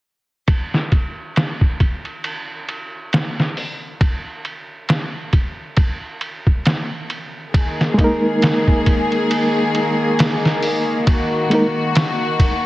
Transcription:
0.48 kick, ride
0.74 snare
0.92 kick, ride
1.36 snare, ride
1.61 kick
1.80 kick, ride
2.05 ride
2.24 ride
2.69 ride
3.13 snare, ride
3.40 snare
3.57 open hi-hat
4.01 kick, ride
4.45 ride
4.89 snare, ride
5.33 kick, ride
5.77 kick, ride
6.21 ride
6.47 kick
6.66 snare, ride
7.10 ride
7.53 D#3 A#3 G#4, kick, ride
7.81 snare
7.94 G#3 A#3
7.98 D#4, kick, ride
8.04 A#4
8.42 snare, ride
8.68 kick
8.86 kick, ride
9.12 ride
9.31 ride
9.75 ride
10.19 snare, ride
10.45 snare
10.63 open hi-hat
11.07 F#4, kick, ride
11.50 G#3 A#3 D#4, ride
11.55 A#4
11.95 snare, ride
12.39 kick, ride

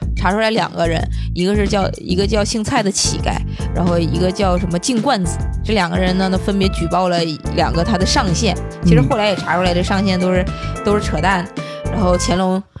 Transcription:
0.02 A1, kick, cabasa
0.17 A1, claves
0.30 cabasa
0.45 cabasa
0.57 snare, cabasa
0.84 A1, cabasa
0.99 kick, cabasa
1.13 cabasa
1.39 cabasa, claves
1.54 D2, kick, cabasa
1.67 snare, cabasa
1.82 G1, claves
1.95 cabasa
2.09 E2, cabasa
2.22 G1, kick, cabasa
2.37 G1, claves
2.50 cabasa
2.65 cabasa
2.77 snare, cabasa
3.04 G1 F3 A#3 C4 A4, cabasa
3.19 kick, cabasa
3.33 cabasa
3.59 G1 F3 A#3 C4 A4, kick, cabasa
3.76 cabasa
3.87 snare, cabasa
4.13 D2 F3 A3 E4, cabasa
4.17 G4
4.30 cabasa
4.42 F1, kick, cabasa
4.57 F1, claves
4.71 cabasa
4.86 cabasa
4.97 snare, cabasa
5.24 F1 F3 A3 E4 G4, cabasa
5.40 kick, cabasa
5.53 cabasa
5.80 cabasa, claves
5.94 F3 A3 E4 G4, kick, cabasa
6.06 F3 A3 E4 A4, snare, cabasa
6.22 claves
6.35 A1, kick, cabasa
6.51 cabasa
6.62 D2 E5, kick, cabasa
6.77 D2, claves
6.91 cabasa
7.06 cabasa
7.18 snare, cabasa
7.44 D2 F3 C4 D4 A4, cabasa
7.60 kick, cabasa
7.74 D5, cabasa
7.99 D2 F3 C4 D4 A4, kick, cabasa
8.16 cabasa
8.28 C5, snare, cabasa
8.53 A1 E3 A3 D4, cabasa
8.57 G4
8.71 cabasa
8.83 A1, kick, cabasa
8.98 A1, claves
9.11 E5, cabasa
9.26 F5, cabasa
9.38 snare, cabasa
9.64 A1 E3 A3 D4 G4 G5, cabasa
9.80 kick, cabasa
9.88 E5
9.93 D5, cabasa
10.19 E3 A3 D4 G4, cabasa, claves
10.35 D2, kick, cabasa
10.48 E5, snare, cabasa
10.62 G1, claves
10.73 F3 A#3 C4 E5, cabasa
10.77 A4
10.90 E2, cabasa
11.03 G1, kick, cabasa
11.18 G1, claves
11.31 cabasa
11.46 cabasa
11.57 D5, snare, cabasa
11.84 G1 F3 A#3 C4 A4, cabasa
12.00 kick, cabasa
12.13 C5, cabasa

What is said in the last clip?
查出来两个人，一个是叫一个叫姓蔡的乞丐，然后一个叫什么净冠子。这两个人呢，那分别举报了两个他的上线。其实后来也查出来，这上线都是都是扯淡。然后乾隆